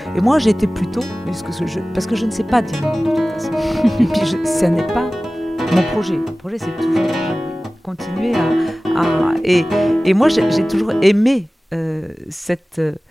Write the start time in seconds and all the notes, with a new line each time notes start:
Already playing: C#4
0.05 F#2
0.24 A3
0.40 F#3
0.58 A3
0.76 E4
0.92 B3
1.01 C#4
1.10 A3
1.27 C#4
1.43 F#2
1.62 A3
1.78 F#3
1.96 A3
2.14 E4
2.31 C#4
2.48 A3
2.65 B3
2.73 C#4
2.82 A2 D#4
2.93 C#4
3.05 D#4
3.17 E3 E4
3.44 C#4
3.52 D#4
3.63 E4
3.74 D#4
3.86 G#2 C#4
4.03 F#2
4.10 D#4
4.20 E2 E4
4.33 E4
4.44 D#4
4.54 E3 E4
4.73 G#3
4.79 F#4
4.89 G#4
5.07 B3
5.12 F#4
5.24 E4
5.58 E2 B2 E3 B3 E4 F#4
5.67 B2 E3 B3 E4 F#4
5.71 B2 E3 B3 E4 F#4
5.76 E2 B2 E3 B3 E4 F#4
5.93 E3 B3 E4 F#4
6.27 muted nylon-string guitar stroke
6.60 E3 B3 E4 F#4
6.78 E3 B3 E4 F#4
6.95 B2 F#3 B3 C#4 F#4
7.03 F#3 B3 C#4 F#4
7.08 F#3 B3 C#4 F#4
7.12 B2 F#3 B3 C#4 F#4
7.30 B3 C#4 F#4
7.64 muted nylon-string guitar stroke
7.99 F#3 B3 C#4 F#4
8.16 B3 C#4 F#4
8.33 E2 B2 E3 B3 E4 F#4
8.50 E3 B3 E4 F#4
8.67 muted nylon-string guitar stroke
8.85 E3 B3 E4 F#4
9.02 E2 B2 E3 B3 E4 F#4
9.20 E3 B3 E4 F#4
9.37 muted nylon-string guitar stroke
9.53 E3 B3 E4 F#4
9.70 E2 B2 E3 G#3 B3 E4
9.88 E3 G#3 B3 E4
10.05 muted nylon-string guitar stroke
10.22 E3 G#3 B3 E4
10.39 E2 B2 E3 G#3 B3 E4
10.57 E3 G#3 B3 E4
10.74 muted nylon-string guitar stroke
10.91 E3 G#3 B3 E4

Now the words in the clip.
Et moi, j'étais plutôt, parce que, je, parce que je ne sais pas dire non de toute façon. Hein. Et puis, ce ça n'est pas mon projet. Mon projet, c'est toujours de dire oui, continuer à... à et, et moi, j'ai toujours aimé euh, cette euh,